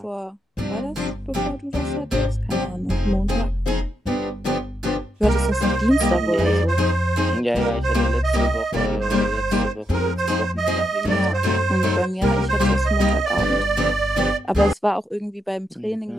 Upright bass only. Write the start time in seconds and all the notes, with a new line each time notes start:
0.57 G1
1.74 D2
2.12 G#1
2.50 G1
2.89 F1
4.05 G1
5.22 C2
6.39 F2
7.55 C2
8.72 G1
9.89 F2
11.05 F#2
12.21 C2
13.37 G1
14.54 D2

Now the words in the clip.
vor, war das, bevor du das hattest? Keine Ahnung, Montag. Du hattest das noch Dienstag oder Nee. so. Ja, ja, ich hatte letzte Woche, letzte Woche, letztes Wochenende wegen das Ja. an. Und bei mir, ich hatte es Montagabend. Aber es war auch irgendwie beim Training Mhm.